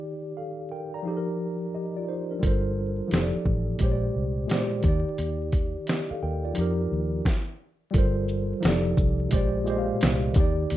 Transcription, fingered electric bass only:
2.43 G1
3.12 F1
3.36 muted fingered electric bass stroke
3.46 A1
3.81 A#1
4.16 C2
4.84 D#2
5.19 D#2
6.11 muted fingered electric bass stroke
6.23 D#2
6.58 F2
6.92 D#2
7.95 G1
8.64 F1
8.98 C2
9.33 A#1
10.03 C2
10.36 D#2
10.72 D#2

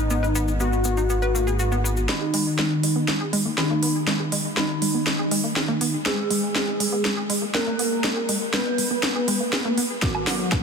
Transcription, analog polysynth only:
Already playing: D#4
0.60 F#4
2.09 D#3 D#4
3.58 D#3 D#4
4.57 D#3 D#4
6.06 G#3 G#4
7.54 A#3 A#4
8.53 B3 B4
10.02 F#3 F#4

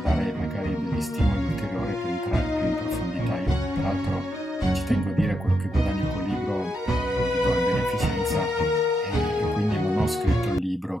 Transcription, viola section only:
0.07 A#3
0.36 A#3
1.19 C#4
1.77 F4
2.33 D#4
3.18 C#4
3.46 C#4
4.32 D#4
4.62 C#4
5.75 D#4
6.31 F#4
6.61 G#4
6.75 A#4
6.89 B4
8.00 A#4
9.14 G#4
9.70 F#4
10.27 F4

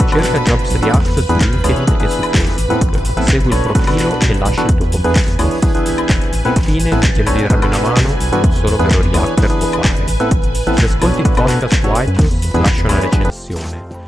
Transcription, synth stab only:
0.00 B2 B3 D4 F#4 A4 B4
0.12 B2 B3 D4 F#4 A4 B4
0.82 E3 B3 D4 F#4 A4 B4
1.29 E3 B3 D4 E4 G#4 B4
1.64 E3 B3 D4 E4 G#4 C#5
1.88 E3 B3 D4 E4 G#4 B4
2.00 E3 B3 D4 E4 G#4 B4
2.70 A2 B3 C4 E4 A4 B4
3.17 A2 B3 C4 E4 A4 B4
3.52 B2 B3 D4 F#4 A4 C#5
3.75 B2 B3 D4 F#4 A4 B4
3.87 B2 B3 D4 F#4 A4 B4
4.58 E3 B3 D4 F#4 A4 B4
5.04 E3 B3 D4 E4 G#4 B4
5.39 E3 B3 D4 E4 G#4 C#5
5.63 E3 B3 D4 E4 G#4 B4
5.75 E3 B3 D4 E4 G#4 B4
6.45 A2 B3 C4 E4 A4 B4
6.92 A2 B3 C4 E4 A4 B4
7.27 B2 B3 D4 F#4 A4 C#5
7.50 B2 B3 D4 F#4 A4 B4
7.62 B2 B3 D4 F#4 A4 B4
8.32 E3 B3 D4 F#4 A4 B4
8.79 E3 B3 D4 E4 G#4 B4
9.14 E3 B3 D4 E4 G#4 C#5
9.37 E3 B3 D4 E4 G#4 B4
9.50 E3 B3 D4 E4 G#4 B4
10.20 A2 B3 C4 E4 A4 B4
10.67 A2 B3 C4 E4 A4 B4
11.02 B2 B3 D4 F#4 A4 C#5
11.25 B2 B3 D4 F#4 A4 B4
11.37 B2 B3 D4 F#4 A4 B4
11.48 B2 B3 D4 F#4 A4 B4
11.84 B2 B3 D4 F#4 A4 C#5
12.54 E3 B3 D4 E4 G#4 B4
12.89 E3 B3 D4 E4 G#4 C#5
13.13 E3 B3 D4 E4 G#4 B4
13.25 E3 B3 D4 E4 G#4 B4

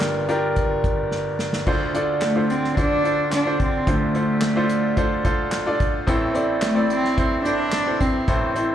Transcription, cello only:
2.23 A3
2.50 C4
2.78 D4
3.34 D4
3.62 C4
3.89 A3
6.64 A3
6.91 C4
7.45 D4
8.00 C4

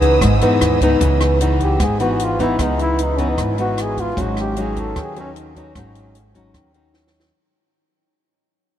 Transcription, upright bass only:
Already playing: C#2
0.21 G#1
0.42 E2
0.61 D#2
0.81 C#2
1.01 C#2
1.80 G#1
2.59 C#2
3.37 G#1
4.17 G#1
4.96 D#2
5.75 G#1
6.54 D#2

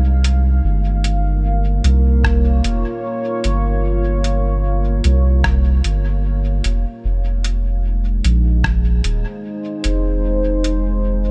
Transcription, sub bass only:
Already playing: C2
0.64 G1
1.84 C2
2.64 F1
3.44 G1
5.04 C2
5.85 G1
6.65 F1
7.04 F1
8.24 A#1
9.04 D#1
9.84 F1

